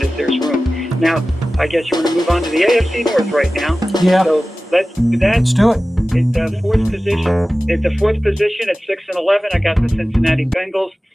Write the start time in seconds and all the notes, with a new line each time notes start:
0.03 kick, hi-hat pedal
0.28 high tom
0.41 snare
0.54 high tom
0.66 kick
0.91 floor tom
1.04 snare
1.16 floor tom, hi-hat pedal
1.29 kick
1.42 floor tom
1.54 kick
1.92 snare
2.05 snare
2.18 snare
2.30 kick, hi-hat pedal
2.42 snare
2.55 snare
2.68 snare
2.80 kick
3.06 snare
3.19 mid tom
3.31 mid tom
3.44 kick, hi-hat pedal
3.57 snare
3.69 kick
3.82 mid tom
3.94 snare
4.07 snare
4.19 closed hi-hat
4.57 closed hi-hat
4.95 A#2, closed hi-hat
5.21 A2
5.33 B2, closed hi-hat
5.60 D2
5.71 F2, closed hi-hat
5.97 A2
6.09 B2, closed hi-hat
6.34 A2, closed hi-hat
6.47 G2, closed hi-hat
6.73 A2
6.85 G2, closed hi-hat
7.10 E2, closed hi-hat
7.22 F2, closed hi-hat
7.50 D2
7.61 closed hi-hat
7.98 closed hi-hat
8.36 closed hi-hat
8.61 closed hi-hat
8.74 closed hi-hat
9.12 closed hi-hat
9.50 G2, closed hi-hat
9.76 A#2
9.88 A2, closed hi-hat
10.14 A#2
10.26 C3, closed hi-hat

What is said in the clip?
if there's room. Now, I guess you want to move on to the AFC North right now. Yeah. So let's do that. Let's do it. It's the fourth position. It's the fourth position at six and eleven. I got the Cincinnati Bengals.